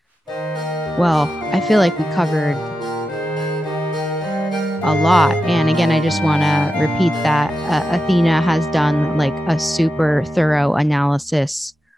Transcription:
0.27 D#3 C5 D#5
0.55 A#3 G4 A#4
0.84 D#2 G4
1.12 A#3 G4 A#4 G5
1.41 D3 F4 F5
1.68 A#3 F4 A#4
1.96 D#3 G4 D#5
2.24 A#3 G4 G#4 A#4
2.51 A#2 G4 A#4
2.80 A#3 F4 G4 A#4
3.08 D#3 G#4 C5
3.37 D#4 G#4
3.64 D#3 G4 D#5
3.93 D#4 G4 A#4
4.21 G3 C5
4.51 D#4 G4 A#4 G5
4.81 G#2 G#4 F5
5.11 C4 G#4 C5
5.42 A#2 G4 D#5
5.74 D#4 F4 G4 A#4
6.06 G2 D#4 G5
6.41 D#4 G4 A#4
6.73 A#2 D4 F5
7.13 D4 G#4 A#4
7.47 D#2 D#3 G4 D#5
7.56 D#4
7.63 G4
7.70 A#4
7.77 G5

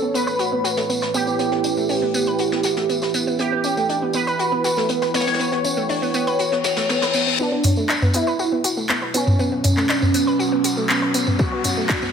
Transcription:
Already playing: A3 E4 B4 C#5
0.02 B3
0.14 B3 B4, closed hi-hat, tambourine
0.27 B4, tambourine
0.39 F#4, closed hi-hat, tambourine
0.52 B3
0.64 F#4, snare, closed hi-hat, tambourine
0.77 A3, snare, tambourine
0.89 B3, closed hi-hat, tambourine
1.01 B4, snare, tambourine
1.14 B3 G4, closed hi-hat, tambourine
1.27 B3, tambourine
1.39 B3, closed hi-hat, tambourine
1.52 B3, snare
1.64 C#4, closed hi-hat, tambourine
1.77 A3, tambourine
1.89 C#4, open hi-hat, tambourine
2.02 B3
2.14 B3, closed hi-hat, tambourine
2.26 B4, closed hi-hat, tambourine
2.39 F#4, closed hi-hat, tambourine
2.52 B3, snare
2.63 F#4, snare, closed hi-hat, tambourine
2.77 A3, snare, tambourine
2.89 B3, closed hi-hat, tambourine
3.02 B4, snare, tambourine
3.14 B3, closed hi-hat, tambourine
3.27 B3, tambourine
3.39 B3 G4 B4 F#5 G5, closed hi-hat, tambourine
3.52 B3
3.64 C#4, closed hi-hat, tambourine
3.77 A3, closed hi-hat, tambourine
3.89 D4, closed hi-hat, tambourine
4.02 B3
4.13 B3 B4, closed hi-hat, tambourine
4.27 B4, tambourine
4.39 F#4, closed hi-hat, tambourine
4.52 B3
4.64 F#4, snare, closed hi-hat, tambourine
4.76 A3, snare, tambourine
4.89 B3, closed hi-hat, tambourine
5.02 B4, snare, tambourine
5.14 B3 C#5, snare, closed hi-hat, tambourine
5.20 snare, closed hi-hat
5.27 B3, snare, closed hi-hat, tambourine
5.33 snare, closed hi-hat
5.39 B3, closed hi-hat, tambourine
5.52 B3, snare
5.64 C#4, closed hi-hat, tambourine
5.77 A3, tambourine
5.89 D4, open hi-hat, tambourine
6.02 B3, tambourine
6.14 B3, closed hi-hat, tambourine
6.27 B4, closed hi-hat, tambourine
6.39 F#4, closed hi-hat, tambourine, reverse cymbal
6.52 B3, snare
6.64 F#4, snare, closed hi-hat, tambourine
6.76 A3, snare, closed hi-hat, tambourine
6.89 B3, snare, closed hi-hat, tambourine
7.02 B4, snare, closed hi-hat, tambourine
7.14 B3, closed hi-hat, tambourine
7.27 B3, tambourine
7.39 B3 D4 F#4 B4 C#5, tambourine, riser
7.52 B3
7.63 C#4, mid tom, open hi-hat, tambourine
7.76 A3, tambourine
7.89 D4, clap, tambourine
8.02 B3, mid tom, tambourine
8.14 B3 E4, open hi-hat, tambourine
8.27 B4, tambourine
8.39 F#4, tambourine
8.52 B3
8.64 F#4, open hi-hat, tambourine
8.77 A3, tambourine
8.89 B3, clap, tambourine
9.02 B4
9.14 B3 C#4, open hi-hat, tambourine
9.27 B3, mid tom, tambourine
9.39 B3, tambourine
9.52 B3
9.64 C#4, mid tom, open hi-hat, tambourine
9.77 A3, clap, tambourine
9.89 D4, clap, tambourine
10.02 B3, mid tom, tambourine
10.14 B3, open hi-hat, tambourine
10.27 B4, tambourine
10.39 F#4, tambourine
10.52 B3
10.64 F#4, open hi-hat, tambourine
10.77 A3, tambourine
10.89 B3, clap, tambourine
11.02 B4
11.14 B3, open hi-hat, tambourine
11.27 B3, mid tom, tambourine
11.39 B3 F#4, kick, tambourine
11.52 B3
11.64 C#4, mid tom, open hi-hat, tambourine
11.77 A3
11.89 D4, kick, clap, tambourine
12.02 B3, mid tom, tambourine

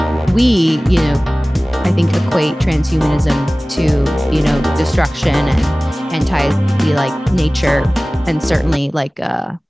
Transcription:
Already playing: C3 D#3 A#3
0.00 D#2 D4 D#4 G4 A#4
0.27 C2, kick, snare, closed hi-hat
0.39 closed hi-hat
0.57 closed hi-hat
0.68 snare
0.86 A#1, kick, closed hi-hat
0.97 D4 D#4 G4 A#4, snare, closed hi-hat
1.15 kick, closed hi-hat
1.26 C2 D4 D#4 G4 A#4
1.44 closed hi-hat
1.55 C2 C4, kick, closed hi-hat, shaker
1.73 D4 D#4 G4 A#4, closed hi-hat, shaker
1.84 G2, shaker
2.02 closed hi-hat, shaker
2.08 snare
2.13 D#5, snare, closed hi-hat, shaker
2.31 D4 D#4 G4 A#4 D#5, closed hi-hat, shaker
2.42 shaker
2.60 C2, kick, closed hi-hat, shaker
2.72 closed hi-hat, shaker
2.90 closed hi-hat, shaker
3.01 A#1 D4 D#4 G4 C5, shaker
3.19 kick, shaker
3.30 D4 D#4 G4 A#4 C5, snare, closed hi-hat, shaker
3.48 C5, kick, closed hi-hat, shaker
3.59 shaker
3.77 C2 D#5, closed hi-hat, shaker
3.88 D#5, kick, closed hi-hat, shaker
4.06 D4 D#4 G4 A#4, closed hi-hat, shaker
4.18 A#4, shaker
4.35 snare, closed hi-hat, shaker
4.41 closed hi-hat
4.46 snare, closed hi-hat, shaker
4.56 closed hi-hat
4.64 D#2 D4 D#4 G4 A#4, closed hi-hat, shaker
4.76 shaker
4.93 kick, snare, closed hi-hat, shaker
5.05 closed hi-hat, shaker
5.23 C2, closed hi-hat, shaker
5.34 A#1 D4 D#4 G4 C5, snare, shaker
5.51 D#2, kick, closed hi-hat, shaker
5.57 snare
5.62 D4 D#4 G4 A#4, closed hi-hat, shaker
5.81 closed hi-hat, shaker
5.92 shaker
6.09 closed hi-hat, shaker
6.21 C2, kick, closed hi-hat, shaker
6.39 D4 D#4 G4 A#4, closed hi-hat, shaker
6.50 G2, shaker
6.68 snare, closed hi-hat, shaker
6.80 snare, closed hi-hat, shaker
6.97 D4 D#4 G4 A#4, closed hi-hat, shaker
7.08 shaker
7.26 C2, kick, closed hi-hat, shaker
7.38 closed hi-hat, shaker
7.56 closed hi-hat, shaker
7.58 closed hi-hat
7.61 closed hi-hat
7.63 closed hi-hat
7.65 A#1 D4 D#4 G4 C5, closed hi-hat, shaker
7.85 kick, shaker
7.96 D4 D#4 G4 A#4, snare, closed hi-hat, shaker
8.14 kick, shaker
8.25 shaker
8.43 C2, closed hi-hat, shaker
8.54 kick, closed hi-hat, shaker
8.72 D4 D#4 G4 A#4, closed hi-hat, shaker

